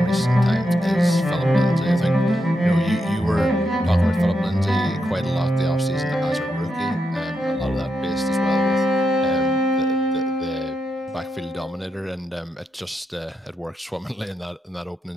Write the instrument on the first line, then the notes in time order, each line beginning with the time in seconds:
cello
0.08 G3
0.21 B2
0.36 G3
0.50 A3
0.65 F3
0.80 G3
0.95 F3
1.09 E3
1.24 D3
1.38 C3
1.55 G3
1.69 E3
1.84 F3
1.98 C3
2.14 G3
2.28 A3
2.43 E3
2.57 F3
2.71 E3
2.87 A3
3.03 G3
3.20 E2
3.37 C4
3.53 G3
3.68 B3
3.83 F2
4.02 A3
4.17 F3
4.34 G3
4.49 G2
4.68 B3
4.85 D3
5.02 A3
5.19 C3
5.94 D3
6.12 C4
6.32 D4
6.51 E3
6.72 B3
6.93 E3
7.16 D4
7.37 C4
7.60 C2
7.82 G3 C4